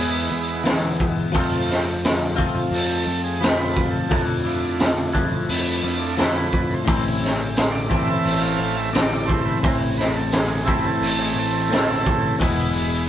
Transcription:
Already playing: E2 E3 G#3 B3 E4 G#4
0.32 E2
0.64 E3 G#3 B3 E4, snare, open hi-hat
1.00 kick
1.32 F2 F3 A3 C4 F4, kick, open hi-hat
1.37 C4 F4
1.70 snare
2.04 snare, open hi-hat
2.36 F3 A3 C4 F4, kick
2.71 F2 A4, open hi-hat
3.07 F2
3.24 G#4
3.40 F3 A3 C4 F4 B4, snare, open hi-hat
3.77 kick
3.91 A4
4.09 F2 F3 A3 D4 E4, kick, open hi-hat
4.45 F3 D4 E4
4.79 snare, open hi-hat
5.13 F3 A3 D4 E4, kick
5.49 F2 B4, open hi-hat
5.83 F2 F3 D4 E4
6.06 A4
6.17 F3 A3 D4 E4, snare, open hi-hat
6.22 B4
6.53 kick
6.74 C5
6.85 A1 A2 E3 A3 C4, kick, open hi-hat
6.90 E4
7.24 snare
7.56 C5, snare, open hi-hat
7.72 D5
7.89 E3 A3 C4 E4, kick
7.93 A2 E3
8.05 E5
8.25 A1, open hi-hat
8.40 F5
8.59 A1
8.75 E5
8.93 A2 E3 A3 C4 E4 D5, snare, open hi-hat
9.26 A3 C4 E4 C5, kick
9.45 B4
9.62 A1 A2 E3 A3 C4 C5, kick, open hi-hat
9.67 E4
9.98 B4, snare
10.16 A4
10.32 G#4, snare, open hi-hat
10.65 A3 C4 E4 B4, kick
10.69 A2 E3
10.87 A4
11.02 A1, open hi-hat
11.21 G#4
11.37 A1 A4
11.70 A2 E3 A3 C4 E4, snare, open hi-hat
12.06 kick
12.39 E1 E3 G#3 B3 E4 B4, kick, open hi-hat
12.44 E4

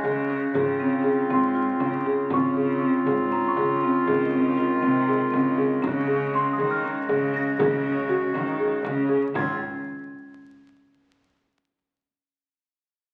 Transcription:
Already playing: C#3 G#3 F#4 C6
0.04 C#3 G#4, frame drum
0.30 C#4
0.55 C#3 C4 F4 G#4, frame drum
0.80 C4, frame drum
1.04 G#4
1.30 G#2 C4 C6, frame drum
1.55 F4
1.80 C#3 C#4, frame drum
2.06 G#4
2.30 C#3 C4 F4 C#6, frame drum
2.57 G#4
2.82 C4
3.06 G#2 G#4, frame drum
3.32 C#4 A#5
3.48 C#6
3.57 C#3 G#4, frame drum
3.82 C4, frame drum
4.07 C#3 D#3 G#3 G#4, frame drum
4.33 C4
4.57 F4
4.82 C3 C4, frame drum
5.08 G#4
5.32 C#3 C4, frame drum
5.58 G#4, frame drum
5.82 C#3 C#4 F#4, frame drum
6.07 G#4
6.34 C#4 C6
6.53 D#6
6.58 D#3 G#4, frame drum
6.71 F6
6.84 C#4
7.09 C#3 G#4, frame drum
7.34 C#4 A#6, frame drum
7.59 C#3 G#4, frame drum
7.84 C#4
8.09 F#4
8.34 D#3 C#4, frame drum
8.60 G#4
8.85 C#3 C#4, frame drum
9.09 G#4, frame drum
9.34 C#2 C#3 C4 C#4 F4 G#6, frame drum

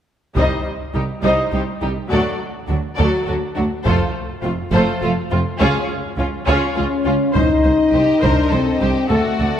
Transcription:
0.36 C2 G3 D#4 C5 D#5, taiko
0.94 C2 G3 D#4 G4
1.23 C2 G3 D#4 C5 D#5
1.52 C2 G3 D#4 G4 C5
1.81 C2 G3 D#4 G4
2.10 D2 F#3 A3 F#4 A4 D5
2.67 D2 F#3 D4 F#4
2.97 D2 F#3 F#4 A4 D5
3.25 D2 F#3 F#4 A4
3.55 D2 F#3 D4 F#4
3.84 F1 F2 A3 F4 A4 C5, taiko
4.42 F1 F2 A3 C4 F4
4.72 F1 F2 A3 F4 A4 C5
5.02 F1 F2 A3 F4 A4
5.31 F1 F2 A3 C4 F4
5.59 C#2 G#3 C#4 F4 G#4 C#5
6.18 C#2 C#4 F4
6.46 C#2 C#4 F4 G#4 C#5
6.76 C#2 C#4 F4 G#4
7.05 C#2 C#4 F4
7.34 C2 D#4 C5 D#5, taiko
7.64 C2 C5
7.92 C2 G4 C5
8.21 C2 D4 A#4 C5, taiko
8.51 C2 C4 A4 C5
8.81 C2 G4 C5
9.09 D2 A3 F#4 A4 D5 F#5
9.39 D2 A4

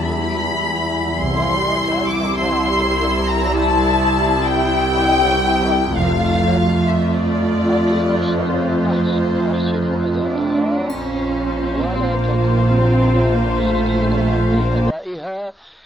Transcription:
Already playing: E2 G3 E4
0.01 B5
1.20 C2 G3 E4 C6
1.81 E6
2.09 D6
2.37 C6
3.27 A#5
3.56 A5
4.45 G5
5.96 F1 F2 A3 F4 F5
6.87 E5
7.16 D5
8.39 C5
10.28 D4
10.89 A#1 C#4 F4 C5 F5, triangle
11.81 C4
12.11 A#3
12.72 C4
13.32 A#3
13.61 A3
14.51 A#3

